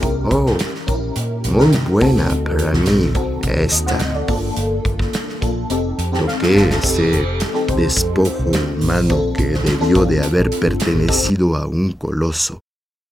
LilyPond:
<<
  \new Staff \with { instrumentName = "FM electric piano" } { \time 4/4 \key bes \major \tempo 4 = 106 << { r1 | r2 r8 <a' ees''>16 <c'' fis''>8 <a' d''>8 r16 | r2. f''8 a''8 | r1 |
r1 | } \\ { <des' e' g' bes'>4~ <des' e' g' bes'>16 r16 <des' ees' e' g' bes'>4 r16 <des' ees' e' g' bes'>8. <c' ees' fis' a'>8~ | <c' ees' fis' a'>4 r8 <c' ees' fis' a'>4 r4 <bes d' f' a'>8~ | <bes d' f' a'>4 r8 <bes d' f' a'>8 <c' ees' g' a'>8 r16 <c' ees' g' a'>4 r16 | <c' ees' g' a'>4 r16 <c' ees' g' a'>16 <c' ees' g' c''>4. r4 |
<c' d' f' a'>4 r16 <c' d' f' a'>16 <c' d' f' a'>4. r8 <c' ees' g' a'>8 | } >> }
  \new Staff \with { instrumentName = "Fingered electric bass" } { \clef bass \time 4/4 \key bes \major c,8 c,8 r8 bes,,8 bes,8 c,8 c16 r16 d,16 c,16 | d,8. c,16 bes,,8 c,8 c,8 ees,8 d,8 g,,8 | g,,8 g,,8 r8 bes,,8 f,,8 f,8 r8 g,,8 | f,,8 f,,8. r16 c,8 f,8 r16 c,16 r8 a,,8 |
bes,,8 bes,,8. r16 a,,8 r16 bes,,16 r16 g,,16 r16 a,,16 f,,16 g,,16 | }
  \new DrumStaff \with { instrumentName = "Drums" } \drummode { \time 4/4 <hh bd>8 <hh bd>16 sn16 <hh sn>16 sn16 <hh bd>8 hh8 hh16 sn16 <hh sn>8 <hho bd>16 sn16 | hh8 hh16 sn16 <hh sn>16 sn16 <hh bd>8 <hh bd>8 hh16 sn16 <hh sn>8 <hho bd>8 | hh8 <hh bd>16 <bd sn>16 <hh sn>16 sn16 <hh bd>8 hh8 hh16 sn16 sn16 sn16 sn16 sn16 | <cymc bd>8 hh8 <hh sn>16 sn16 <hh bd>8 <hh bd>8 hh8 <hh sn>8 hho8 |
<hh bd>8 <hh bd>16 sn16 <hh sn>16 sn16 <hh bd>8 hh8 hh8 <hh sn>8 <hho bd>16 sn16 | }
>>